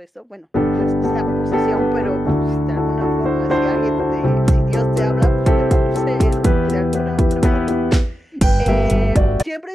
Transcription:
0.54 grand piano G1 G2 B3 D4 G4 A4
0.79 grand piano B3 D4 G4 A4
1.03 grand piano B3 D4 G4 A4
1.27 grand piano B3 D4 G4 B4
1.52 grand piano B3 D4 G4 A4
1.77 grand piano B3 D4 G4 B4
2.02 grand piano B3 D4 G4 A4
2.26 grand piano D2 D3 D4 E4 F#4 A4
2.76 grand piano D4 E4 F#4 A4
3.01 grand piano D4 E4 F#4 A4
3.24 grand piano D4 E4 F#4 C5
3.50 grand piano D4 E4 F#4 C5
3.75 grand piano D4 E4 F#4 A4
3.98 grand piano D4 E4 F#4 C5
4.23 grand piano C2 C3 C4 E4 G4 A4
4.48 kick, closed hi-hat
4.72 grand piano C4 E4 G4 A4, closed hi-hat
4.97 grand piano C4 E4 G4 B4, closed hi-hat
5.22 grand piano C4 E4 G4 C5, kick, closed hi-hat
5.46 grand piano C4 E4 G4 A4, kick, closed hi-hat
5.70 grand piano C4 E4 G4 C5, kick, closed hi-hat
5.95 grand piano C4 E4 G4 A4, closed hi-hat
6.19 grand piano C4 E4 G4 A4, kick, closed hi-hat
6.32 closed hi-hat
6.44 grand piano E2 E3 B3 E4 G4 B4, kick, closed hi-hat
6.68 grand piano B3 E4 G4 B4, closed hi-hat
6.93 grand piano B3 E4 G4 B4, closed hi-hat
7.19 grand piano B3 E4 G4 B4, kick, closed hi-hat
7.31 closed hi-hat
7.43 grand piano B3 E4 G4 B4, kick, closed hi-hat
7.68 grand piano B3 E4 G4 B4, closed hi-hat
7.92 kick, snare
8.41 fretless electric bass G1, grand piano B4 G5, kick, closed hi-hat, crash
8.66 fretless electric bass G1, grand piano G3 A3 B3 G4 E5, closed hi-hat
8.90 fretless electric bass G1, closed hi-hat
9.16 fretless electric bass G1, grand piano F#4 D5, kick, closed hi-hat
9.40 closed hi-hat

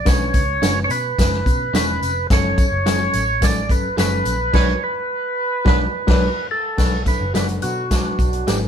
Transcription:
0.05 picked electric bass B1, reed electric piano D3 C#4 B4, tonewheel organ C#5, kick, snare, closed hi-hat, tambourine
0.34 picked electric bass C#2, kick, closed hi-hat, tambourine
0.62 picked electric bass F#1, reed electric piano D3 C#4 B4, clean electric guitar D4 F#4 C#5, snare, closed hi-hat, tambourine
0.84 tonewheel organ C#5
0.89 picked electric bass B2, tonewheel organ B4, closed hi-hat, tambourine
1.18 picked electric bass F#1, reed electric piano D3 C#4 B4, kick, snare, closed hi-hat, tambourine
1.33 snare
1.46 picked electric bass B2, reed electric piano D3 C#4 B4, kick, closed hi-hat, tambourine
1.74 picked electric bass E1, reed electric piano D3 C#4 B4, clean electric guitar D4 F#4 C#5, tonewheel organ B4, snare, closed hi-hat, tambourine
2.02 picked electric bass F1, closed hi-hat, tambourine
2.30 picked electric bass F#1, reed electric piano F#3 C#4 A4, tonewheel organ C#5, kick, snare, closed hi-hat, tambourine
2.58 kick, closed hi-hat, tambourine
2.72 picked electric bass F#1
2.86 reed electric piano F#3 C#4 A4, clean electric guitar F#4 A4 C#5, snare, closed hi-hat, tambourine
3.13 picked electric bass A1, closed hi-hat, tambourine
3.41 reed electric piano F#3 C#4 A4, tonewheel organ D5, kick, snare, closed hi-hat, tambourine
3.69 picked electric bass G1, reed electric piano F#3 C#4 A4, tonewheel organ B4, kick, closed hi-hat, tambourine
3.97 picked electric bass F#1, reed electric piano F#3 C#4 A4, clean electric guitar F#4 A4 C#5, tonewheel organ B4, snare, closed hi-hat, tambourine
4.25 picked electric bass A#1, closed hi-hat, tambourine
4.53 picked electric bass B1, horn section F#3 B3 D4 B4, reed electric piano F#3 D4 B4, clean electric guitar F#4 B4 D5, tonewheel organ C#5, kick, snare, crash
4.83 tonewheel organ B4
5.65 picked electric bass B1, horn section F#3 B3 D4 B4, reed electric piano F#3 D4 B4, clean electric guitar F#4 B4 D5, tonewheel organ B4, kick, snare
6.07 picked electric bass B1, reed electric piano F#3 D4 B4, horn section F#3 B3 D4 B4, clean electric guitar F#4 B4 D5, kick, snare, crash
6.51 tonewheel organ A4
6.77 picked electric bass B1, horn section D3 F#3 B3 F#4, reed electric piano F#3 D4 B4, kick, snare, crash, tambourine
7.05 horn section E3 C#4 E4, reed electric piano F#3 D4 A4, tonewheel organ B4, kick, closed hi-hat, tambourine
7.21 picked electric bass F#1
7.33 picked electric bass F#1, horn section D3 F#3 B3 F#4, reed electric piano F#3 D4 B4, clean electric guitar F#4 B4 D5, tonewheel organ B4, snare, closed hi-hat, tambourine
7.48 closed hi-hat
7.61 picked electric bass B2, horn section D3 F#3 B3 F#4, tonewheel organ F#4, closed hi-hat, tambourine
7.90 horn section B2 D3 F#3 D4, reed electric piano F#3 D4 B4, kick, snare, closed hi-hat, tambourine
8.18 picked electric bass B1, horn section B2 D3 F#3 D4, kick, closed hi-hat, tambourine
8.33 closed hi-hat
8.47 picked electric bass G#1, reed electric piano F#3 D4 A4, clean electric guitar F#4 B4 D5, tonewheel organ G4, snare, closed hi-hat, tambourine

